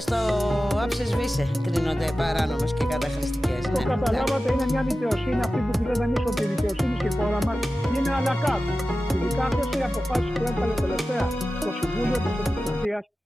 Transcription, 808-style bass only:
0.08 0.68 A#1 loud
0.71 1.04 A#1 loud
1.03 1.12 A#2 loud
1.13 1.47 A#1 loud
1.45 1.74 A#2 loud
1.76 2.19 A#1 loud
2.18 2.38 G#1 loud
2.39 2.72 A#1 loud
2.71 2.80 G#1 loud
2.81 3.41 G#1 loud
3.44 3.87 G#1 loud
3.86 3.98 G#2 loud
3.97 4.06 G#1 loud
4.07 4.27 G#1 loud
4.48 4.71 G#1 loud
4.70 4.89 F#1 loud
5.12 5.45 G#1 loud
5.44 5.60 B2 loud
5.59 5.74 G#1 loud
5.74 5.97 G#1 loud
5.95 6.15 F#1 loud
6.16 6.36 G#1 loud
6.58 6.78 G#1 loud
6.79 7.40 A#1 loud
7.42 7.76 A#1 loud
7.74 7.84 A#2 loud
7.84 8.18 A#1 loud
8.16 8.46 A#2 medium
8.47 8.90 A#1 loud
8.89 9.09 G#1 loud
9.10 9.44 A#1 loud
9.42 9.51 G#1 loud
9.52 10.12 G#1 loud
10.15 10.58 D#1 loud
10.57 10.70 D#2 loud
10.68 10.77 D#1 loud
10.78 10.98 D#1 loud
11.20 11.42 D#1 loud
11.41 11.61 C#1 loud
11.83 12.16 D#1 loud
12.15 12.32 F#2 loud
12.30 12.45 D#1 loud
12.46 12.68 D#1 loud
12.67 12.85 C#1 loud

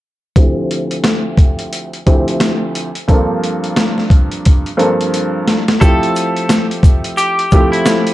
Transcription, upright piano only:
0.36 1.96 D2 loud
0.36 1.96 F3 medium
0.36 1.96 A3 medium
0.36 1.96 C4 medium
0.36 1.96 E4 medium
0.36 1.96 G4 loud
2.06 2.87 D2 medium
2.06 2.87 F3 medium
2.06 2.87 A3 medium
2.06 2.87 C4 medium
2.06 2.87 E4 medium
2.06 2.87 G4 loud
3.08 4.68 G2 medium
3.08 4.68 F3 medium
3.08 4.68 A#3 medium
3.08 4.68 C4 medium
3.08 4.68 D4 medium
3.08 4.68 A4 loud
4.77 5.59 G2 medium
4.77 5.59 F3 medium
4.77 5.59 A#3 medium
4.77 5.59 C4 medium
4.77 5.59 D4 medium
4.77 5.59 A4 loud
5.81 7.41 F3 medium
5.81 7.41 A3 medium
5.81 7.41 C4 medium
5.81 7.41 E4 medium
5.81 7.41 G4 loud
7.53 8.14 F3 medium
7.53 8.14 A3 medium
7.53 8.14 C4 medium
7.53 8.14 E4 medium
7.53 8.14 G4 loud

